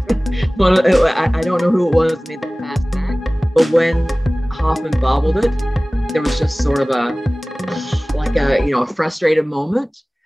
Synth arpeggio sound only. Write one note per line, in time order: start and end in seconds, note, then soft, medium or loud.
0.09 0.25 D#4 medium
0.26 0.41 B3 medium
0.59 0.68 F#3 medium
0.76 0.91 B3 medium
1.26 1.42 A#3 medium
1.43 1.51 B3 medium
1.59 1.68 B4 medium
1.93 2.07 B3 loud
2.43 2.58 D#4 medium
2.59 2.74 B3 medium
2.93 3.02 F#3 medium
3.09 3.24 B3 medium
3.59 3.75 A#3 medium
3.76 3.85 B3 medium
3.93 4.01 B4 medium
4.26 4.41 B3 loud
4.76 4.92 D#4 medium
4.93 5.07 B3 medium
5.26 5.35 F#3 medium
5.43 5.57 B3 medium
5.93 6.08 A#3 medium
6.09 6.18 B3 medium
6.26 6.35 B4 medium
6.59 6.74 B3 loud
7.09 7.25 D#4 medium
7.26 7.41 B3 medium
7.59 7.68 F#3 medium
7.76 7.91 B3 medium
8.26 8.42 A#3 medium
8.43 8.51 B3 medium
8.59 8.68 B4 medium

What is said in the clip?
I don't know who it was that made the pass back, but when Hoffman bobbled it, there was just sort of a like a you know a frustrated moment.